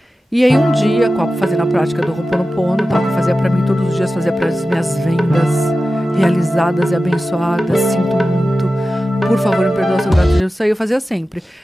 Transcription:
0.50 D3 A3 F4
0.55 E5
1.43 cross-stick
2.02 cross-stick
2.32 cross-stick
2.79 cross-stick
2.90 C3 G3 A4
2.95 E5
4.42 cross-stick
4.72 cross-stick
5.19 cross-stick
5.30 D3 A3 F4
5.35 E5
6.23 cross-stick
6.82 cross-stick
7.12 cross-stick
7.59 cross-stick
7.70 C3 G3 A4
7.75 E5
8.20 cross-stick
9.22 D5, cross-stick
9.52 E5, cross-stick
9.82 G5
9.99 cross-stick
10.10 D2 D3 A3 F4, kick, crash, shaker
10.15 D#5
10.21 E5

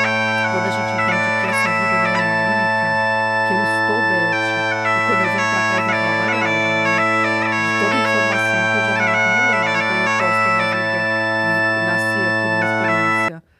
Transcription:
Already playing: A2 A3 E4
0.05 G5
0.44 F#5
0.98 E5
1.08 D5 F#5
1.44 E5
1.49 C#5 D5
1.66 E5
2.05 D5
2.15 B5
2.19 A5
4.33 G5
4.71 F#5
4.85 E5
5.25 D5
5.38 C#5
5.78 E5
5.89 D5 F#5
6.28 F#5
6.32 E5
6.41 F#5
6.45 D5
6.85 C#5
6.98 E5
7.24 D5
7.42 D5 E5
7.52 C#5
7.92 A4
8.05 C#5
8.32 G5
8.96 F#5 A5
9.07 E5
9.14 F#5
9.53 E5
9.62 F#5
9.66 D5
9.74 C#5
9.80 D5
10.06 C#5
10.20 E5
10.60 D5
10.73 A5
12.62 F#5
12.84 E5 A5

